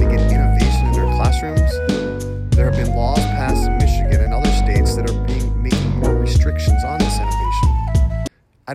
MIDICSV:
0, 0, Header, 1, 5, 480
1, 0, Start_track
1, 0, Tempo, 638298
1, 1899, Time_signature, 4, 2, 24, 8
1, 6222, End_track
2, 0, Start_track
2, 0, Title_t, "Flute"
2, 0, Program_c, 0, 73
2, 0, Note_on_c, 0, 75, 90
2, 240, Note_on_c, 0, 78, 82
2, 251, Note_off_c, 0, 75, 0
2, 482, Note_on_c, 0, 80, 101
2, 493, Note_off_c, 0, 78, 0
2, 638, Note_on_c, 0, 82, 98
2, 650, Note_off_c, 0, 80, 0
2, 804, Note_on_c, 0, 80, 93
2, 815, Note_off_c, 0, 82, 0
2, 962, Note_on_c, 0, 78, 90
2, 973, Note_off_c, 0, 80, 0
2, 1118, Note_on_c, 0, 75, 94
2, 1129, Note_off_c, 0, 78, 0
2, 1279, Note_on_c, 0, 71, 102
2, 1290, Note_off_c, 0, 75, 0
2, 1749, Note_off_c, 0, 71, 0
2, 1917, Note_on_c, 0, 73, 92
2, 2157, Note_on_c, 0, 77, 84
2, 2168, Note_off_c, 0, 73, 0
2, 2396, Note_on_c, 0, 78, 95
2, 2407, Note_off_c, 0, 77, 0
2, 2553, Note_on_c, 0, 80, 84
2, 2565, Note_off_c, 0, 78, 0
2, 2719, Note_on_c, 0, 78, 86
2, 2731, Note_off_c, 0, 80, 0
2, 2878, Note_on_c, 0, 77, 77
2, 2889, Note_off_c, 0, 78, 0
2, 3039, Note_on_c, 0, 73, 89
2, 3051, Note_off_c, 0, 77, 0
2, 3200, Note_on_c, 0, 78, 94
2, 3211, Note_off_c, 0, 73, 0
2, 3669, Note_off_c, 0, 78, 0
2, 4797, Note_on_c, 0, 75, 79
2, 5031, Note_on_c, 0, 78, 97
2, 5042, Note_off_c, 0, 75, 0
2, 5272, Note_on_c, 0, 80, 95
2, 5283, Note_off_c, 0, 78, 0
2, 5435, Note_on_c, 0, 82, 111
2, 5446, Note_off_c, 0, 80, 0
2, 5594, Note_on_c, 0, 83, 102
2, 5605, Note_off_c, 0, 82, 0
2, 5755, Note_on_c, 0, 81, 106
2, 5766, Note_off_c, 0, 83, 0
2, 5918, Note_on_c, 0, 76, 87
2, 5929, Note_off_c, 0, 81, 0
2, 6068, Note_off_c, 0, 76, 0
2, 6082, Note_on_c, 0, 76, 77
2, 6222, Note_off_c, 0, 76, 0
2, 6222, End_track
3, 0, Start_track
3, 0, Title_t, "Upright piano"
3, 0, Program_c, 1, 0
3, 0, Note_on_c, 1, 59, 70
3, 0, Note_on_c, 1, 63, 62
3, 0, Note_on_c, 1, 66, 61
3, 46, Note_on_c, 1, 70, 72
3, 334, Note_off_c, 1, 59, 0
3, 339, Note_off_c, 1, 63, 0
3, 343, Note_off_c, 1, 66, 0
3, 373, Note_off_c, 1, 70, 0
3, 685, Note_on_c, 1, 59, 62
3, 695, Note_on_c, 1, 63, 57
3, 704, Note_on_c, 1, 66, 60
3, 714, Note_on_c, 1, 70, 58
3, 764, Note_on_c, 1, 71, 70
3, 768, Note_off_c, 1, 70, 0
3, 1376, Note_off_c, 1, 59, 0
3, 1381, Note_off_c, 1, 63, 0
3, 1386, Note_off_c, 1, 66, 0
3, 1407, Note_on_c, 1, 59, 62
3, 1416, Note_off_c, 1, 71, 0
3, 1416, Note_on_c, 1, 62, 54
3, 1427, Note_on_c, 1, 66, 54
3, 1436, Note_on_c, 1, 69, 63
3, 1713, Note_off_c, 1, 59, 0
3, 1718, Note_off_c, 1, 62, 0
3, 1723, Note_off_c, 1, 66, 0
3, 1728, Note_off_c, 1, 69, 0
3, 2606, Note_on_c, 1, 58, 70
3, 2615, Note_on_c, 1, 61, 65
3, 2626, Note_on_c, 1, 65, 63
3, 2636, Note_on_c, 1, 68, 72
3, 3297, Note_off_c, 1, 58, 0
3, 3301, Note_off_c, 1, 61, 0
3, 3307, Note_off_c, 1, 65, 0
3, 3312, Note_off_c, 1, 68, 0
3, 3564, Note_on_c, 1, 59, 78
3, 3575, Note_on_c, 1, 63, 69
3, 3585, Note_on_c, 1, 66, 64
3, 3595, Note_on_c, 1, 69, 61
3, 3644, Note_on_c, 1, 70, 78
3, 3648, Note_off_c, 1, 69, 0
3, 4352, Note_off_c, 1, 59, 0
3, 4357, Note_off_c, 1, 63, 0
3, 4362, Note_off_c, 1, 66, 0
3, 4392, Note_off_c, 1, 70, 0
3, 4524, Note_on_c, 1, 59, 81
3, 4535, Note_on_c, 1, 63, 75
3, 4545, Note_on_c, 1, 66, 75
3, 4554, Note_on_c, 1, 70, 89
3, 4718, Note_off_c, 1, 59, 0
3, 4724, Note_off_c, 1, 63, 0
3, 4728, Note_off_c, 1, 66, 0
3, 4733, Note_off_c, 1, 70, 0
3, 6222, End_track
4, 0, Start_track
4, 0, Title_t, "Upright bass"
4, 0, Program_c, 2, 32
4, 0, Note_on_c, 2, 32, 100
4, 434, Note_off_c, 2, 32, 0
4, 465, Note_on_c, 2, 35, 98
4, 918, Note_off_c, 2, 35, 0
4, 939, Note_on_c, 2, 39, 96
4, 1395, Note_off_c, 2, 39, 0
4, 1421, Note_on_c, 2, 31, 106
4, 1876, Note_off_c, 2, 31, 0
4, 1900, Note_on_c, 2, 30, 97
4, 2355, Note_off_c, 2, 30, 0
4, 2379, Note_on_c, 2, 32, 91
4, 2607, Note_off_c, 2, 32, 0
4, 2620, Note_on_c, 2, 29, 86
4, 2847, Note_off_c, 2, 29, 0
4, 2860, Note_on_c, 2, 30, 101
4, 3315, Note_off_c, 2, 30, 0
4, 3342, Note_on_c, 2, 31, 85
4, 3568, Note_off_c, 2, 31, 0
4, 3579, Note_on_c, 2, 32, 90
4, 4269, Note_off_c, 2, 32, 0
4, 4303, Note_on_c, 2, 30, 99
4, 4529, Note_off_c, 2, 30, 0
4, 4541, Note_on_c, 2, 34, 89
4, 4768, Note_off_c, 2, 34, 0
4, 4779, Note_on_c, 2, 39, 88
4, 5235, Note_off_c, 2, 39, 0
4, 5259, Note_on_c, 2, 32, 82
4, 5715, Note_off_c, 2, 32, 0
4, 5739, Note_on_c, 2, 33, 99
4, 6195, Note_off_c, 2, 33, 0
4, 6222, End_track
5, 0, Start_track
5, 0, Title_t, "Drums"
5, 133, Note_on_c, 9, 38, 35
5, 208, Note_off_c, 9, 38, 0
5, 217, Note_on_c, 9, 82, 44
5, 292, Note_off_c, 9, 82, 0
5, 451, Note_on_c, 9, 42, 77
5, 462, Note_on_c, 9, 38, 100
5, 526, Note_off_c, 9, 42, 0
5, 538, Note_off_c, 9, 38, 0
5, 699, Note_on_c, 9, 82, 51
5, 774, Note_off_c, 9, 82, 0
5, 937, Note_on_c, 9, 36, 89
5, 938, Note_on_c, 9, 42, 84
5, 1012, Note_off_c, 9, 36, 0
5, 1013, Note_off_c, 9, 42, 0
5, 1179, Note_on_c, 9, 36, 92
5, 1183, Note_on_c, 9, 82, 45
5, 1254, Note_off_c, 9, 36, 0
5, 1258, Note_off_c, 9, 82, 0
5, 1422, Note_on_c, 9, 38, 106
5, 1423, Note_on_c, 9, 42, 61
5, 1498, Note_off_c, 9, 38, 0
5, 1498, Note_off_c, 9, 42, 0
5, 1657, Note_on_c, 9, 82, 52
5, 1732, Note_off_c, 9, 82, 0
5, 1898, Note_on_c, 9, 36, 104
5, 1898, Note_on_c, 9, 42, 70
5, 1973, Note_off_c, 9, 36, 0
5, 1973, Note_off_c, 9, 42, 0
5, 2055, Note_on_c, 9, 38, 30
5, 2130, Note_off_c, 9, 38, 0
5, 2140, Note_on_c, 9, 82, 43
5, 2215, Note_off_c, 9, 82, 0
5, 2372, Note_on_c, 9, 42, 75
5, 2384, Note_on_c, 9, 38, 109
5, 2448, Note_off_c, 9, 42, 0
5, 2459, Note_off_c, 9, 38, 0
5, 2622, Note_on_c, 9, 82, 46
5, 2697, Note_off_c, 9, 82, 0
5, 2858, Note_on_c, 9, 36, 92
5, 2860, Note_on_c, 9, 42, 85
5, 2933, Note_off_c, 9, 36, 0
5, 2936, Note_off_c, 9, 42, 0
5, 3100, Note_on_c, 9, 36, 87
5, 3105, Note_on_c, 9, 82, 45
5, 3175, Note_off_c, 9, 36, 0
5, 3180, Note_off_c, 9, 82, 0
5, 3343, Note_on_c, 9, 38, 106
5, 3344, Note_on_c, 9, 42, 63
5, 3418, Note_off_c, 9, 38, 0
5, 3419, Note_off_c, 9, 42, 0
5, 3576, Note_on_c, 9, 82, 52
5, 3578, Note_on_c, 9, 36, 104
5, 3651, Note_off_c, 9, 82, 0
5, 3653, Note_off_c, 9, 36, 0
5, 3816, Note_on_c, 9, 42, 81
5, 3891, Note_off_c, 9, 42, 0
5, 3972, Note_on_c, 9, 38, 33
5, 4048, Note_off_c, 9, 38, 0
5, 4059, Note_on_c, 9, 82, 40
5, 4134, Note_off_c, 9, 82, 0
5, 4291, Note_on_c, 9, 42, 75
5, 4303, Note_on_c, 9, 38, 108
5, 4367, Note_off_c, 9, 42, 0
5, 4379, Note_off_c, 9, 38, 0
5, 4541, Note_on_c, 9, 82, 48
5, 4616, Note_off_c, 9, 82, 0
5, 4777, Note_on_c, 9, 36, 82
5, 4780, Note_on_c, 9, 42, 89
5, 4852, Note_off_c, 9, 36, 0
5, 4855, Note_off_c, 9, 42, 0
5, 5019, Note_on_c, 9, 36, 82
5, 5024, Note_on_c, 9, 82, 47
5, 5094, Note_off_c, 9, 36, 0
5, 5099, Note_off_c, 9, 82, 0
5, 5265, Note_on_c, 9, 38, 117
5, 5265, Note_on_c, 9, 42, 65
5, 5340, Note_off_c, 9, 38, 0
5, 5340, Note_off_c, 9, 42, 0
5, 5498, Note_on_c, 9, 82, 59
5, 5574, Note_off_c, 9, 82, 0
5, 5737, Note_on_c, 9, 36, 98
5, 5738, Note_on_c, 9, 42, 76
5, 5813, Note_off_c, 9, 36, 0
5, 5813, Note_off_c, 9, 42, 0
5, 5976, Note_on_c, 9, 36, 86
5, 5980, Note_on_c, 9, 42, 38
5, 5980, Note_on_c, 9, 82, 39
5, 6051, Note_off_c, 9, 36, 0
5, 6055, Note_off_c, 9, 42, 0
5, 6055, Note_off_c, 9, 82, 0
5, 6222, End_track
0, 0, End_of_file